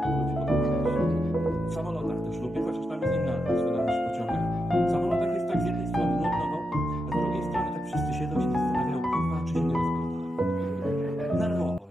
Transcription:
0.03 C#2 A3 C#4 E4 F#5
0.36 E5
0.48 D2 A3 B3 F#4 D5
0.72 C#5
0.85 B4
0.96 E2 G#3 D4 F4 C#5
1.34 B4
1.46 A1 B4
2.00 A3 C#4 E4 A4
2.55 A3 C#4 E4
3.02 F1 C5
3.46 A3 C4 F4 D5
3.78 E5
3.88 F5
4.29 A1 G5
4.71 F3 C4 F4 F5
5.11 E5
5.52 A#1 F5
5.94 F3 A#3 D4 G5
6.24 A5
6.32 A#5
6.72 D2 C6
7.12 F3 A#3 D4 A#5
7.54 A5
7.93 D2 F#5
8.35 F#3 B3 F#4
8.54 G#5
8.75 A5
9.04 B5
9.13 E2 C#6
9.55 E3 B3 G#4
9.75 B5
10.39 F#2 B4
10.82 C#3 A3 A4 C#5
11.19 D5
11.30 F2 F3 C4 A4 D#5

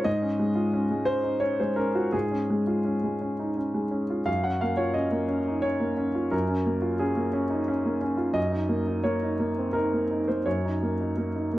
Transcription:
0.04 G#2 D#5
0.22 C#4
0.39 G#3
0.55 F4
0.73 C#4
0.91 G#3
1.05 C#4 C5
1.24 D#4
1.40 C#4 C#5
1.60 G#3 C5
1.76 C#4 A#4
1.95 F4 F#4
2.12 G#2 G#4
2.31 C#4
2.50 G#3
2.67 F4
2.85 C#4
3.04 G#3
3.21 C#4
3.39 D#4
3.57 C#4
3.74 G#3
3.91 C#4
4.10 F4
4.26 F#2 F5
4.44 C#4 F#5
4.61 A#3 F5
4.77 F4 C#5
4.94 C#4 D#5
5.11 A#3
5.28 C#4
5.47 D#4
5.62 C#4 C#5
5.80 A#3
5.97 C#4
6.15 F4
6.31 F#2 A#4
6.49 C#4
6.66 A#3
6.82 F4
6.99 C#4 G#4
7.16 A#3
7.33 C#4
7.50 D#4
7.68 C#4
7.85 A#3
8.01 C#4
8.17 F4
8.34 F#2 D#5
8.52 D#4
8.69 A#3
8.87 D#4
9.04 A#3 C#5
9.23 D#4
9.39 A#3
9.58 C4
9.73 D#4 A#4
9.93 A#3
10.11 D#4
10.28 A#3 C5
10.46 F#2 C#5
10.65 D#4
10.83 A#3
11.00 D#4
11.17 A#3
11.36 D#4
11.53 A#3

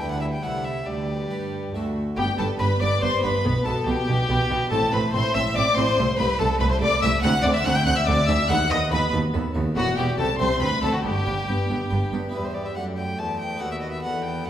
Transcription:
0.00 D2 G3 E4 B4 G5
0.11 F#5
0.21 E5
0.33 G5
0.43 C2 G3 E4 A4 F#5
0.65 E5
0.86 D2 G3 G4 B4 D5
1.30 G2 G4 B4
1.74 D2 A3 F#4 A4
2.16 G1 G2 B3 G4 G5
2.38 G1 G2 B3 A4 B4 A5
2.59 G1 G2 B3 G4 B4 B5
2.80 G1 G2 B3 D4 D5 D6
3.01 G1 G2 B3 G4 C5 C6
3.23 G1 G2 B3 D4 B4 B5
3.44 B1 B2 B3
3.65 B1 B2 B3 A4 B4 A5
3.86 B1 B2 B3 G4 G5
4.07 B1 B2 B3 D4
4.29 B1 B2 B3 G4
4.50 B1 B2 B3 D4
4.71 A1 A2 C4 A4 A5
4.92 A1 A2 C4 B4 C5 B5
5.13 A1 A2 C4 E4 C5 C6
5.34 A1 A2 C4 E5 E6
5.55 A1 A2 C4 C5 D5 D6
5.76 A1 A2 C4 E4 C5 C6
5.97 C2 A3
6.18 C2 A3 B4 C5 B5
6.39 C2 A3 A4 A5
6.60 C2 A3 E4 B4 B5
6.70 C5 C6
6.81 C2 A3 A4 D5 D6
7.02 C2 A3 E4 E5 E6
7.22 D2 C4 F#5 F#6
7.43 D2 C4 C5 D5 D6
7.54 E5 E6
7.64 D2 C4 A4 F#5 F#6
7.75 G5 G6
7.85 D2 C4 D4 F#5 F#6
7.96 E5 E6
8.06 D2 C4 A4 D5 D6
8.27 D2 C4 D4 E5 E6
8.48 D#2 B3 F#5 F#6
8.69 D#2 B3 B4 D#5 D#6
8.91 D#2 B3 A4 B4 B5
9.13 D#2 B3 F#4
9.34 D#2 B3 A4
9.54 D#2 B3 F#4
9.75 E1 E2 B3 F#4 F#5
9.97 E1 E2 B3 E4 G4 G5
10.18 C2 C4 A4 A5
10.38 C2 C4 E4 C5 C6
10.59 D2 C4 B4 B5
10.82 D2 C4 D4 F#4 A4 A5
10.93 F#4 F#5
11.03 G1 G2 B3 G4 G5
11.26 G1 G2 B3 D5
11.48 G1 G2 B3 B4
11.69 G1 G2 B3 G4
11.90 G1 G2 B3 B4
12.12 G1 G2 B3 G4
12.29 B3 E4 G4
12.34 E2 G3 G4 B4
12.45 C5
12.55 D5
12.66 E5
12.76 F#2 A3 D5 F#5
12.97 G5
13.18 E2 G4 C5 A5
13.40 G5
13.56 B3 F#4 A4 B4
13.60 D#2 B3 F#4 F#5
13.72 E5
13.81 D#5
13.92 E5
14.02 E2 A4 B4 F#5
14.24 G5
14.45 F#2 F#5

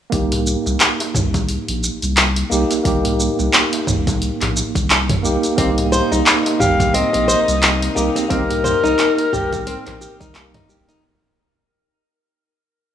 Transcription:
0.10 C2 A#3 D#4 G4, kick, open hi-hat, shaker
0.32 open hi-hat, darbuka dum
0.47 shaker
0.66 C2, darbuka ka, shaker
0.80 clap, open hi-hat, shaker
1.00 open hi-hat, darbuka ka, darbuka tek
1.15 C2, kick, mid tom, shaker
1.34 kick, open hi-hat, darbuka tek, darbuka dum, shaker
1.49 open hi-hat, shaker
1.68 A#1, open hi-hat
1.84 shaker
2.02 C2, open hi-hat, shaker
2.17 clap, open hi-hat, shaker
2.36 open hi-hat, darbuka ka
2.50 C2 A#3 D#4 G4, shaker
2.70 open hi-hat, darbuka tek, shaker
2.83 C2 A#3 D#4 G4, kick, open hi-hat, shaker
3.05 open hi-hat, darbuka dum
3.20 shaker
3.39 C2, darbuka ka, shaker
3.53 clap, open hi-hat, shaker
3.73 open hi-hat, darbuka ka, darbuka tek
3.87 C2, kick, mid tom, shaker
4.07 kick, open hi-hat, darbuka tek, darbuka dum, shaker
4.22 open hi-hat, shaker
4.41 A#1, clap, open hi-hat, darbuka dum
4.56 darbuka ka, shaker
4.75 C2, kick, open hi-hat, shaker
4.90 clap, open hi-hat, shaker
5.09 kick, mid tom, open hi-hat, darbuka ka
5.23 C2 A#3 D#4 G4, shaker
5.43 open hi-hat, shaker
5.56 C2 C3 A#3 C4 D#4, kick, open hi-hat, shaker
5.60 G4
5.78 open hi-hat, darbuka dum
5.92 C5, shaker
6.12 C2 D#4, darbuka ka, shaker
6.26 clap, open hi-hat, shaker
6.46 open hi-hat, darbuka ka, darbuka tek
6.60 C2 G4 F5, kick, mid tom, shaker
6.80 kick, open hi-hat, darbuka tek, darbuka dum, shaker
6.94 C4 D#5, open hi-hat, shaker
7.13 A#1 C4, open hi-hat
7.28 C5, shaker
7.48 C2, open hi-hat, shaker
7.63 clap, open hi-hat, shaker
7.82 open hi-hat, darbuka ka
7.95 C2 A#3 D#4 G4, shaker
8.16 C4, open hi-hat, darbuka tek, shaker
8.28 C2 A#3 C4 D#4 G4 A#4, kick, open hi-hat, shaker
8.50 open hi-hat, darbuka dum
8.64 C5, mid tom, shaker
8.84 C2 D#4, shaker
8.99 clap, open hi-hat, shaker
9.18 open hi-hat, darbuka ka, darbuka tek
9.33 C2 G4, kick, mid tom, shaker
9.52 kick, open hi-hat, darbuka tek, darbuka dum, shaker
9.67 C4, open hi-hat, shaker
9.87 A#1 C4, clap, open hi-hat, darbuka dum
10.01 G4, darbuka ka, shaker
10.20 C2 D#4, kick, open hi-hat, shaker
10.33 A#3 D#4 G4, clap, open hi-hat, shaker
10.54 D#4, kick, mid tom, open hi-hat
10.69 C2 G4, shaker
10.89 D#4, open hi-hat, shaker

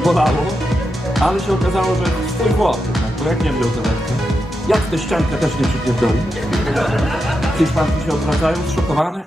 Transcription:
Already playing: B3 D#4 F#4 B4 C#5
0.04 B1, open hi-hat, mid tom, ride, shaker
0.16 B1, closed hi-hat, shaker
0.27 A#4 C#5, kick, clap, closed hi-hat, ride, shaker
0.38 B1, closed hi-hat
0.49 B1, open hi-hat, mid tom, ride, shaker
0.60 B1 D#4 B4, closed hi-hat, shaker
0.72 kick, closed hi-hat, ride, shaker
0.83 B1, closed hi-hat, shaker
0.94 B1, open hi-hat, ride, shaker
1.05 B1, closed hi-hat, shaker
1.16 kick, clap, closed hi-hat, ride, shaker
1.28 B1, shaker
1.39 B1, open hi-hat, ride, shaker
1.50 B1, closed hi-hat, shaker
1.61 A#4 C#5, kick, closed hi-hat, ride, shaker
1.72 B1, closed hi-hat, shaker
1.84 B1, open hi-hat, mid tom, ride, shaker
1.95 B1, closed hi-hat, shaker
2.06 D#4 B4, kick, clap, closed hi-hat, ride, shaker
2.17 B1, closed hi-hat
2.28 B1, open hi-hat, mid tom, ride, shaker
2.40 B1 F#4 A#4, closed hi-hat, shaker
2.51 kick, closed hi-hat, ride, shaker
2.62 B1, closed hi-hat, shaker
2.73 B1, open hi-hat, ride, shaker
2.84 B1, closed hi-hat, shaker
2.96 kick, clap, closed hi-hat, ride, shaker
3.07 B1, closed hi-hat, mid tom, shaker
3.18 B1, open hi-hat, ride, shaker
3.29 B1, closed hi-hat, mid tom, shaker
3.40 G#3 B3 G#4 B4, kick, closed hi-hat, ride, shaker
3.52 G#1, closed hi-hat, shaker
3.63 G#1, open hi-hat, mid tom, ride, shaker
3.74 G#1, closed hi-hat, shaker
3.85 A#4 C#5, kick, clap, closed hi-hat, ride, shaker
3.96 G#1, closed hi-hat
4.08 G#1, open hi-hat, mid tom, ride, shaker
4.19 G#1 G#4 B4, closed hi-hat, shaker
4.30 kick, closed hi-hat, ride, shaker
4.41 G#1, closed hi-hat, shaker
4.52 G#1, open hi-hat, ride, shaker
4.63 G#1, closed hi-hat, shaker
4.75 kick, clap, closed hi-hat, ride, shaker
4.86 G#1, shaker
4.97 G#1, open hi-hat, ride, shaker
5.08 G#1, closed hi-hat, shaker
5.19 C#4 B4 D#5, kick, closed hi-hat, ride, shaker
5.31 G#1, closed hi-hat, shaker
5.42 G#1, open hi-hat, ride, shaker
5.53 G#1, closed hi-hat, shaker
5.64 B4 D#5, kick, clap, closed hi-hat, ride, shaker
5.75 G#1, closed hi-hat
5.87 G#1, open hi-hat, mid tom, ride, shaker
5.98 G#1 B4 D#5, closed hi-hat, shaker
6.09 kick, closed hi-hat, ride, shaker
6.20 G#1, closed hi-hat, shaker
6.31 G#1, open hi-hat, ride, shaker
6.43 G#1, closed hi-hat, shaker
6.54 kick, clap, closed hi-hat, ride, shaker
6.65 G#1, mid tom, shaker
6.76 G#1, open hi-hat, ride, shaker
6.87 G#1, closed hi-hat, mid tom, shaker
6.99 D#4 E4 B4 C#5 D#5, kick, closed hi-hat, ride, shaker
7.10 C#2, closed hi-hat, shaker
7.21 C#2, open hi-hat, mid tom, ride, shaker
7.32 C#2, closed hi-hat, shaker
7.43 C#5 E5, kick, clap, closed hi-hat, ride, shaker
7.55 C#2, closed hi-hat
7.66 C#2, open hi-hat, mid tom, ride, shaker
7.77 C#2 B4 D#5, closed hi-hat, shaker
7.88 kick, closed hi-hat, ride, shaker
7.99 C#2, closed hi-hat, shaker
8.10 C#2, open hi-hat, ride, shaker
8.22 C#2, closed hi-hat, shaker
8.33 kick, clap, closed hi-hat, ride, shaker
8.44 C#2, shaker
8.55 C#2, open hi-hat, ride, shaker
8.66 C#2, closed hi-hat, shaker
8.78 A#3 C#4 F#4 A#4 C#5, kick, closed hi-hat, ride, shaker
8.89 F#1, closed hi-hat, shaker

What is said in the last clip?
bolało. Ale się okazało, że swój chłop jednak, bo jak nie wziął tę wędkę? Jak w tę ściankę też nie przypierdoli? Hiszpanki się odwracają, zszokowane,